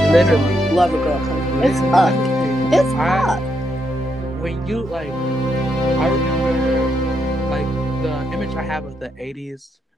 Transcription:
Already playing: double bass section G1, cello section G2, viola section G3 B3, violin section E4 E5
0.27 violin section D4 D5
0.85 double bass section C2, cello section C3, viola section E3 C4, violin section C4 C5
2.78 viola section A3
3.47 viola section G3
4.19 viola section F3
4.91 double bass section C2, cello section C3, viola section E3 C4, violin section C4 C5

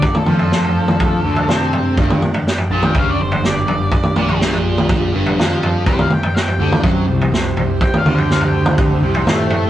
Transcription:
Already playing: string machine A3 D4 A4, lead electric guitar D5
0.02 kick, floor tom
0.14 lead electric guitar A4, mid tom
0.26 fingered electric bass F2, distorted electric guitar F3, lead electric guitar A4, mid tom
0.39 floor tom
0.52 snare
0.64 floor tom
0.88 mid tom
1.00 kick, floor tom
1.24 fingered electric bass D2, distorted electric guitar D3
1.36 floor tom
1.48 fingered electric bass C3, distorted electric guitar C4, snare, mid tom
1.73 floor tom
1.95 fingered electric bass G1, distorted electric guitar G2, string machine G3 G4 D5, kick, floor tom
2.10 mid tom
2.22 muted fingered electric bass stroke, muted distorted electric guitar stroke, mid tom
2.34 floor tom
2.47 snare
2.58 floor tom
2.70 fingered electric bass A#1, distorted electric guitar A#2, lead electric guitar A5
2.83 lead electric guitar G5, mid tom
2.94 fingered electric bass C#2, distorted electric guitar C#3, lead electric guitar F5, kick, floor tom
3.10 lead electric guitar D5
3.19 fingered electric bass G1, distorted electric guitar G2, lead electric guitar C5
3.32 floor tom
3.44 fingered electric bass G1, distorted electric guitar G2, lead electric guitar D5, snare
3.68 fingered electric bass G1, distorted electric guitar G2, floor tom
3.92 kick, floor tom
4.03 mid tom
4.16 fingered electric bass A#1, distorted electric guitar A#2, mid tom
4.28 floor tom
4.41 snare
4.54 floor tom
4.78 mid tom
4.89 kick, floor tom
5.13 fingered electric bass G1, distorted electric guitar G2
5.26 floor tom
5.38 fingered electric bass F2, distorted electric guitar F3, snare, mid tom
5.63 floor tom
5.85 fingered electric bass C2, distorted electric guitar C3, string machine C4 C5, lead electric guitar C5, kick, floor tom
5.99 lead electric guitar F5, mid tom
6.10 lead electric guitar G5, muted distorted electric guitar stroke, muted fingered electric bass stroke, mid tom
6.23 floor tom
6.36 lead electric guitar G5, snare
6.48 floor tom
6.58 fingered electric bass D2, distorted electric guitar D3
6.72 mid tom
6.83 fingered electric bass F#2, distorted electric guitar F#3, kick, floor tom
7.07 fingered electric bass C2, distorted electric guitar C3
7.21 floor tom
7.32 fingered electric bass C2, distorted electric guitar C3, snare
7.56 fingered electric bass C2, distorted electric guitar C3, floor tom
7.81 lead electric guitar G5, kick, floor tom
7.94 mid tom
7.98 lead electric guitar F5
8.05 fingered electric bass D2, distorted electric guitar D3, mid tom
8.15 lead electric guitar G5, floor tom
8.31 lead electric guitar F5, snare
8.41 floor tom
8.48 lead electric guitar G5
8.66 mid tom
8.78 kick, floor tom
9.02 fingered electric bass C2, distorted electric guitar C3
9.14 floor tom
9.25 fingered electric bass A2, distorted electric guitar A3, snare, mid tom
9.50 floor tom

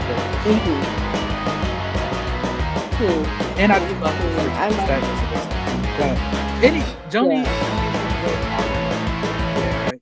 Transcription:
Already playing: distorted electric guitar F#2 C#3 F#3
0.01 picked electric bass F#1, distorted electric guitar F#2 C#3 F#3 A#3 C#4, kick, ride
0.17 picked electric bass F#1, distorted electric guitar F#2 C#3 F#3 A#3 C#4, snare
0.33 picked electric bass F#1, distorted electric guitar F#2 C#3 F#3 A#3 C#4, kick, ride
0.49 picked electric bass F#1, distorted electric guitar F#2 C#3 F#3 A#3 C#4, overdriven electric guitar D5, snare
0.57 kick
0.65 picked electric bass F#1, distorted electric guitar F#2 C#3 F#3 A#3 C#4, overdriven electric guitar A4, kick, ride
0.82 picked electric bass G#1, distorted electric guitar G#2 D#3 G#3 B3 D#4, overdriven electric guitar B4, snare
0.98 picked electric bass G#1, distorted electric guitar G#2 D#3 G#3 B3 D#4, kick, ride
1.14 picked electric bass G#2, distorted electric guitar G#2 D#3 G#3 B3 D#4, overdriven electric guitar D5, snare
1.22 kick
1.30 picked electric bass G#1, distorted electric guitar G#2 D#3 G#3 B3 D#4, overdriven electric guitar D#5, kick, ride
1.46 picked electric bass G#1, distorted electric guitar G#2 D#3 G#3 B3 D#4, snare
1.62 picked electric bass F#1, distorted electric guitar F#2 C#3 F#3 A#3 C#4, kick, snare
1.79 picked electric bass F#1, distorted electric guitar F#2 C#3 F#3 A#3 C#4
1.94 picked electric bass F#1, distorted electric guitar F#2 C#3 F#3 A#3 C#4, kick, snare
2.11 picked electric bass A#1, distorted electric guitar F#2 C#3 F#3 A#3 C#4, snare
2.27 picked electric bass B1, distorted electric guitar B2 F#3 B3, kick, ride
2.44 snare
2.59 picked electric bass D#2, distorted electric guitar D#3 A#3 D#4, kick, ride
2.76 muted picked electric bass stroke, muted distorted electric guitar stroke, snare
2.91 picked electric bass F#2, distorted electric guitar F#3 C#4 F#4, kick, ride
3.08 picked electric bass B1, distorted electric guitar B2 F#3, snare
3.24 picked electric bass G#2, distorted electric guitar G#3 D#4 G#4, kick, ride
3.40 picked electric bass B1, distorted electric guitar B2 F#3, snare
3.56 picked electric bass B1, distorted electric guitar B2 F#3 B3, kick, ride
3.73 picked electric bass C#2, distorted electric guitar C#3 G#3 C#4, snare
3.89 picked electric bass B1, distorted electric guitar B2 F#3, ride
4.05 picked electric bass F#2, distorted electric guitar F#3 C#4 F#4, snare
4.21 kick, ride
4.37 picked electric bass E2, distorted electric guitar E3 B3 E4, snare
4.54 muted distorted electric guitar stroke, muted picked electric bass stroke, ride
4.69 picked electric bass C#2, distorted electric guitar C#3 G#3 C#4, snare
4.86 picked electric bass B1, distorted electric guitar B2 F#3 B3, kick, ride
5.02 snare
5.18 picked electric bass D#2, distorted electric guitar D#3 A#3 D#4, kick, ride
5.34 muted distorted electric guitar stroke, muted picked electric bass stroke, snare
5.51 picked electric bass F#2, distorted electric guitar F#3 C#4 F#4, kick, ride
5.67 picked electric bass B1, distorted electric guitar B2 F#3, snare
5.83 picked electric bass G#2, distorted electric guitar G#3 D#4 G#4, kick, ride
5.99 picked electric bass B1, distorted electric guitar B2 F#3, snare
6.16 picked electric bass C#2, distorted electric guitar C#3 G#3 C#4, kick, ride
6.33 snare
6.48 ride
6.65 snare
6.80 kick, crash
7.44 picked electric bass A1, distorted electric guitar A2 E3 A3 C#4 E4, overdriven electric guitar C#4 C#5, kick, crash
7.61 picked electric bass A1, distorted electric guitar A2 E3 A3 C#4 E4, overdriven electric guitar A3 A4, snare
7.77 picked electric bass A1, distorted electric guitar A2 E3 A3 C#4 E4, kick, ride
7.93 picked electric bass A1, distorted electric guitar A2 E3 A3 C#4 E4, snare
8.09 picked electric bass A1, distorted electric guitar A2 E3 A3 C#4 E4, overdriven electric guitar B3 B4, kick, ride
8.25 picked electric bass A1, distorted electric guitar A2 E3 A3 C#4 E4, overdriven electric guitar C#4 C#5, snare
8.34 kick
8.42 picked electric bass A1, distorted electric guitar A2 E3 A3 C#4 E4, overdriven electric guitar A3 A4, kick, ride
8.58 picked electric bass A1, distorted electric guitar A2 E3 A3 C#4 E4, overdriven electric guitar C#4 C#5, snare
8.66 kick
8.74 picked electric bass A1, distorted electric guitar A2 E3 A3 C#4 E4, kick, ride
8.91 picked electric bass A2, distorted electric guitar A2 E3 A3 C#4 E4, overdriven electric guitar D#4 D#5, snare
9.06 picked electric bass A1, distorted electric guitar A2 E3 A3 C#4 E4, overdriven electric guitar E4 E5, kick, ride
9.22 picked electric bass A1, distorted electric guitar A2 E3 A3 C#4 E4, overdriven electric guitar D#4 D#5, snare
9.39 picked electric bass A1, distorted electric guitar A2 E3 A3 C#4 E4, overdriven electric guitar C#4 C#5, kick, ride
9.55 picked electric bass A1, distorted electric guitar A2 E3 A3 C#4 E4, snare
9.63 kick
9.71 picked electric bass A1, distorted electric guitar A2 E3 A3 C#4 E4, kick, ride
9.86 distorted electric guitar A3 C#4 E4, snare

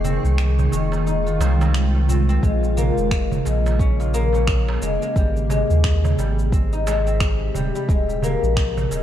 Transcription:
Already playing: sub bass F1, ambient pad D#3 G#3 F4, guzheng G#3 A#3 D#4 G#4
0.04 guzheng C4, darbuka dum, shaker
0.24 sub bass C2, shaker
0.38 finger snap, shaker
0.59 darbuka dum, shaker
0.72 sub bass F1, guzheng G#3, darbuka ka, shaker
0.92 darbuka tek, shaker
1.07 guzheng D#4, shaker
1.26 guzheng F4, darbuka ka, shaker
1.40 sub bass C2, guzheng C5, darbuka tek, shaker
1.61 guzheng C4, darbuka ka, darbuka tek, shaker
1.74 finger snap, shaker
1.95 darbuka ka
2.09 guzheng C4, darbuka dum, shaker
2.29 guzheng C4, darbuka ka, shaker
2.43 sub bass A#1, ambient pad C#3 A#3 G#4, guzheng G#3, kick, shaker
2.63 darbuka ka, shaker
2.77 guzheng A#3, darbuka dum, shaker
2.97 sub bass F1, shaker
3.11 finger snap, kick, shaker
3.31 darbuka dum, shaker
3.45 sub bass A#1, guzheng G#3, darbuka ka, shaker
3.66 darbuka tek, shaker
3.79 guzheng C#4, kick, shaker
4.00 guzheng F4, darbuka tek, shaker
4.14 guzheng A#3, darbuka ka, shaker
4.33 guzheng C#4, darbuka ka, shaker
4.47 finger snap, kick, shaker
4.68 darbuka tek
4.82 sub bass F1, guzheng G#3, shaker
5.02 guzheng G#3, shaker
5.16 sub bass G#1, ambient pad C3 G4, guzheng G3, kick, shaker
5.37 shaker
5.50 guzheng G#3, darbuka dum, shaker
5.70 sub bass D#2, shaker
5.84 finger snap, kick, shaker
6.05 darbuka dum, shaker
6.18 sub bass G#1, guzheng G3, darbuka ka, shaker
6.39 shaker
6.52 guzheng C4, kick, shaker
6.73 guzheng D#4, shaker
6.87 guzheng G#3, darbuka tek, shaker
7.07 guzheng C4, shaker
7.20 finger snap, kick, shaker
7.54 sub bass D#1, guzheng G3, darbuka dum, shaker
7.75 guzheng G3, shaker
7.89 sub bass D#1, ambient pad D#3 A#3 G#4, guzheng G#3, kick, shaker
8.08 darbuka ka, shaker
8.22 guzheng A#3, darbuka dum, shaker
8.43 sub bass A#1, shaker
8.57 finger snap, kick, shaker
8.77 darbuka dum, shaker
8.91 sub bass D#1, guzheng G#3, darbuka ka, shaker

